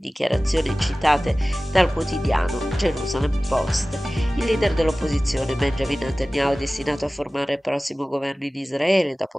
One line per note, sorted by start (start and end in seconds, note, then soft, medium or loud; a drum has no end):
0.33 4.14 G1 medium
0.33 0.66 G2 medium
0.33 0.66 A#3 medium
0.33 0.66 D4 medium
0.33 0.66 G4 medium
0.33 0.37 G4 medium
0.33 7.97 G4 medium
0.33 4.13 D5 medium
0.33 0.37 G5 medium
0.33 4.13 G5 medium
0.33 6.05 D6 medium
0.33 kick loud
0.33 shaker medium
0.45 0.48 D5 loud
0.45 0.48 D6 medium
0.45 shaker soft
0.57 open hi-hat loud
0.57 high woodblock medium
0.57 shaker loud
0.69 2.22 G2 medium
0.69 2.22 A#3 medium
0.69 2.22 D4 medium
0.69 2.22 G4 medium
0.69 0.73 G4 medium
0.69 0.73 G5 medium
0.69 high conga medium
0.69 shaker soft
0.81 0.84 D5 loud
0.81 0.84 D6 medium
0.81 kick loud
0.81 clap loud
0.81 shaker medium
0.93 high woodblock medium
0.93 shaker soft
1.05 1.09 G4 medium
1.05 1.09 G5 medium
1.05 open hi-hat loud
1.05 high bongo medium
1.05 shaker loud
1.17 1.20 D5 loud
1.17 1.20 D6 medium
1.17 mid tom medium
1.17 shaker soft
1.29 kick loud
1.29 shaker medium
1.41 1.45 G4 medium
1.41 1.45 G5 medium
1.41 high conga medium
1.41 shaker soft
1.53 1.56 D5 loud
1.53 1.56 D6 medium
1.53 open hi-hat loud
1.53 shaker medium
1.65 shaker soft
1.77 1.81 G4 medium
1.77 1.81 G5 medium
1.77 kick loud
1.77 clap loud
1.77 shaker medium
1.89 1.92 D5 loud
1.89 1.92 D6 medium
1.89 high bongo medium
1.89 shaker soft
2.01 open hi-hat loud
2.01 high bongo medium
2.01 shaker medium
2.13 2.17 G4 medium
2.13 2.17 G5 medium
2.13 shaker soft
2.25 2.58 G2 medium
2.25 2.58 A#3 medium
2.25 2.58 D4 medium
2.25 2.58 G4 medium
2.25 2.28 D5 loud
2.25 2.28 D6 medium
2.25 kick loud
2.25 shaker medium
2.37 shaker soft
2.49 2.53 G4 medium
2.49 2.53 G5 medium
2.49 open hi-hat loud
2.49 high woodblock medium
2.49 shaker loud
2.61 4.14 G2 medium
2.61 4.14 A#3 medium
2.61 4.14 D4 medium
2.61 4.14 G4 medium
2.61 2.64 D5 loud
2.61 2.64 D6 medium
2.61 high conga medium
2.61 shaker soft
2.73 kick loud
2.73 clap loud
2.73 shaker medium
2.85 2.89 G4 medium
2.85 2.89 G5 medium
2.85 open hi-hat medium
2.85 high woodblock medium
2.85 shaker soft
2.97 3.00 D5 loud
2.97 3.00 D6 medium
2.97 open hi-hat loud
2.97 high bongo medium
2.97 shaker medium
3.09 shaker soft
3.21 3.25 G4 medium
3.21 3.25 G5 medium
3.21 kick loud
3.21 shaker medium
3.33 3.36 D5 loud
3.33 3.36 D6 medium
3.33 high conga medium
3.33 shaker soft
3.45 open hi-hat loud
3.45 shaker medium
3.57 3.61 G4 medium
3.57 3.61 G5 medium
3.57 shaker soft
3.69 3.72 D5 loud
3.69 3.72 D6 medium
3.69 kick loud
3.69 clap loud
3.69 shaker medium
3.81 mid tom loud
3.81 shaker soft
3.92 3.97 G4 medium
3.92 3.97 G5 medium
3.92 open hi-hat loud
3.92 shaker loud
4.05 4.08 D5 loud
4.05 4.08 D6 medium
4.05 mid tom medium
4.05 high bongo medium
4.05 high woodblock medium
4.05 shaker soft
4.17 7.98 A#1 medium
4.17 4.50 A#2 medium
4.17 4.50 A#3 medium
4.17 4.79 A#3 medium
4.17 4.50 D4 medium
4.17 4.50 F4 medium
4.17 4.79 A#4 loud
4.17 7.97 D5 medium
4.17 7.97 F5 medium
4.17 kick loud
4.17 shaker medium
4.29 4.33 G4 medium
4.29 4.33 G5 medium
4.29 shaker soft
4.41 4.44 D5 loud
4.41 4.44 D6 medium
4.41 open hi-hat loud
4.41 high woodblock medium
4.41 shaker loud
4.53 6.06 A#2 medium
4.53 6.06 A#3 medium
4.53 6.06 D4 medium
4.53 6.06 F4 medium
4.53 high conga medium
4.53 shaker soft
4.65 4.69 G4 medium
4.65 4.69 G5 medium
4.65 kick loud
4.65 clap loud
4.65 shaker medium
4.77 4.80 D5 loud
4.77 4.80 D6 medium
4.77 high woodblock medium
4.77 shaker soft
4.89 open hi-hat loud
4.89 high bongo medium
4.89 shaker loud
5.01 5.05 G4 medium
5.01 5.05 G5 medium
5.01 mid tom medium
5.01 shaker soft
5.12 5.16 D5 loud
5.12 5.16 D6 medium
5.12 kick loud
5.12 shaker medium
5.25 high conga medium
5.25 shaker soft
5.37 5.41 G4 medium
5.37 5.41 G5 medium
5.37 open hi-hat loud
5.37 shaker loud
5.49 5.52 D5 loud
5.49 5.52 D6 medium
5.49 shaker soft
5.60 6.23 A#3 medium
5.60 6.23 A#4 loud
5.60 kick loud
5.60 clap loud
5.60 shaker medium
5.73 5.77 G4 medium
5.73 5.77 G5 medium
5.73 high bongo medium
5.73 shaker soft
5.84 5.88 D5 loud
5.84 5.88 D6 medium
5.84 open hi-hat loud
5.84 high bongo medium
5.84 shaker loud
5.98 shaker soft
6.09 6.42 A#2 medium
6.09 6.42 A#3 medium
6.09 6.42 D4 medium
6.09 6.42 F4 medium
6.09 6.13 G4 medium
6.09 6.13 G5 medium
6.09 7.99 C6 medium
6.09 kick loud
6.09 shaker medium
6.21 6.24 D5 loud
6.21 6.24 D6 medium
6.21 shaker soft
6.33 6.95 A3 medium
6.33 6.95 A4 loud
6.33 open hi-hat loud
6.33 high woodblock medium
6.33 shaker loud
6.45 7.98 A#2 medium
6.45 7.98 F3 medium
6.45 7.98 D4 medium
6.45 7.98 F4 medium
6.45 6.49 G4 medium
6.45 6.49 G5 medium
6.45 high conga medium
6.45 shaker soft
6.57 6.60 D5 loud
6.57 6.60 D6 medium
6.57 kick loud
6.57 clap loud
6.57 shaker soft
6.69 open hi-hat medium
6.69 high woodblock medium
6.69 shaker soft
6.80 6.85 G4 medium
6.80 6.85 G5 medium
6.80 open hi-hat loud
6.80 high bongo medium
6.80 shaker loud
6.93 6.96 D5 loud
6.93 6.96 D6 medium
6.93 shaker soft
7.05 7.91 G3 medium
7.05 7.91 G4 loud
7.05 kick loud
7.05 shaker medium
7.16 7.21 G4 medium
7.16 7.21 G5 medium
7.16 high conga medium
7.16 shaker soft
7.28 7.32 D5 loud
7.28 7.32 D6 medium
7.28 open hi-hat loud
7.28 shaker medium
7.41 shaker soft
7.53 7.57 G4 medium
7.53 7.57 G5 medium
7.53 kick loud
7.53 clap loud
7.53 shaker medium
7.64 7.68 D5 loud
7.64 7.68 D6 medium
7.64 mid tom loud
7.64 shaker soft
7.77 open hi-hat loud
7.77 shaker medium
7.89 7.93 G4 medium
7.89 7.93 G5 medium
7.89 mid tom medium
7.89 high bongo medium
7.89 high woodblock medium
7.89 shaker soft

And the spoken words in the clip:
dichiarazioni citate dal quotidiano Jerusalem Post. Il leader dell'opposizione, Benjamin Netanyahu, è destinato a formare il prossimo governo in Israele dopo